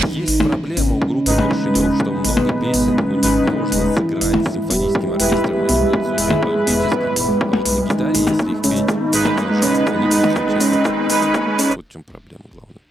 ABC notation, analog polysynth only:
X:1
M:4/4
L:1/8
Q:1/4=122
K:G#m
V:1 name="Analog polysynth"
z4 z [G,DB]3- | [G,DB]4- [G,DB] [G,DB]3 | z4 z [G,EB]3- | [G,EB]4- [G,EB] z3 |
z4 z [G,DB]3- | [G,DB]4- [G,DB] [G,DB]3 |]